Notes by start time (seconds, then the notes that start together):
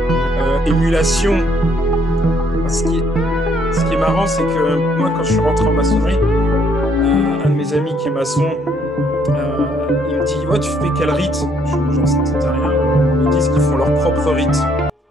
Already playing: E1 E3 B3 F#4 G#4
0.09 E3 B4
0.40 G#4
0.70 E3
1.01 E3
1.32 E4
1.63 E3
1.93 G#4
2.24 E3
2.54 E3
2.85 E4
3.16 E3 B4
3.46 G#4
3.60 A4
3.77 E3 C#5
4.08 E3
4.38 E4 B4
4.69 E3
4.99 A1 C#4 A4
5.30 A2
5.37 C#4
5.60 A2
5.91 A3
6.09 G4 A4
6.21 A2 A4
6.52 C#4
6.83 E4 G4
7.14 G3
7.43 D2 D3 E3 E6
7.69 C4
7.74 D3 B4
8.06 D4
8.36 D3
8.64 D4 F4 C5
8.98 D3
9.27 D3 D5
9.59 D4
9.88 D3 C5
10.20 F4
10.50 D3 D5
10.81 D3
11.12 D4
11.42 D3
11.73 F4
12.04 D3
12.34 D3 C5
12.65 D4
12.95 D3
13.26 F4 C5
13.56 D3 D5
13.87 D3
14.18 D4
14.49 D3 E5
14.79 F4 F5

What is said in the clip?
Ouais. Euh, émulation. Alors, Ce qui, est, ce qui est marrant, c'est que moi, quand je suis rentré en maçonnerie, un de mes amis qui est maçon, il me dit ouais, Tu fais quel rite? Je- J'en sais rien. Ils disent qu'ils font leur propre rite.